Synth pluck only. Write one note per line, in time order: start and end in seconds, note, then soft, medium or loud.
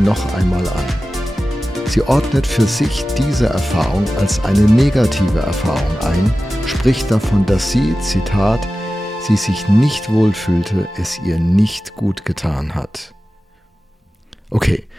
0.05 0.07 F4 loud
0.05 0.07 F5 medium
0.29 0.33 C5 medium
0.29 0.33 C6 medium
0.41 0.43 F4 loud
0.41 0.43 F5 medium
0.65 0.70 C5 medium
0.65 0.70 C6 medium
0.78 0.80 F4 loud
0.78 0.80 F5 medium
1.02 1.06 C5 medium
1.02 1.06 C6 medium
1.14 1.17 F4 loud
1.14 1.17 F5 medium
1.38 1.43 A#4 medium
1.38 1.43 A#5 medium
1.51 1.53 D4 loud
1.51 1.53 D5 medium
1.75 1.80 A#4 medium
1.75 1.80 A#5 medium
1.87 1.90 D4 loud
1.87 1.90 D5 medium
2.11 2.16 A#4 medium
2.11 2.16 A#5 medium
2.24 2.27 D4 loud
2.24 2.27 D5 medium
2.48 2.53 A#4 medium
2.48 2.53 A#5 medium
2.60 2.63 D4 loud
2.60 2.63 D5 medium
2.85 2.89 A#4 medium
2.85 2.89 A#5 medium
2.97 3.00 D4 loud
2.97 3.00 D5 medium
3.22 3.26 A#4 medium
3.22 3.26 A#5 medium
3.33 3.36 D4 loud
3.33 3.36 D5 medium
3.58 3.62 A4 medium
3.58 3.62 A5 medium
3.70 3.73 D4 loud
3.70 3.73 D5 medium
3.95 3.99 A4 medium
3.95 3.99 A5 medium
4.06 4.09 D4 loud
4.06 4.09 D5 medium
4.31 4.36 A4 medium
4.31 4.36 A5 medium
4.44 4.46 D4 medium
4.44 4.46 D5 medium
4.68 4.72 A4 medium
4.68 4.72 A5 medium
4.80 4.82 D4 loud
4.80 4.82 D5 medium
5.04 5.09 A4 medium
5.04 5.09 A5 medium
5.17 5.19 D4 loud
5.17 5.19 D5 medium
5.41 5.45 A#4 medium
5.41 5.45 A#5 medium
5.53 5.56 D4 loud
5.53 5.56 D5 medium
5.77 5.82 A#4 medium
5.77 5.82 A#5 medium
5.90 5.93 D4 loud
5.90 5.93 D5 medium
6.14 6.19 A#4 medium
6.14 6.19 A#5 medium
6.26 6.29 E4 loud
6.26 6.29 E5 medium
6.50 6.57 E4 loud
6.50 6.57 E5 medium
6.63 6.66 E4 loud
6.63 6.66 E5 medium
6.75 6.82 E4 medium
6.75 6.82 E5 medium
6.88 6.94 G5 loud
6.88 6.94 G6 medium
6.99 7.02 G4 medium
6.99 7.02 G5 medium
7.24 7.38 F4 loud
7.48 7.62 F4 medium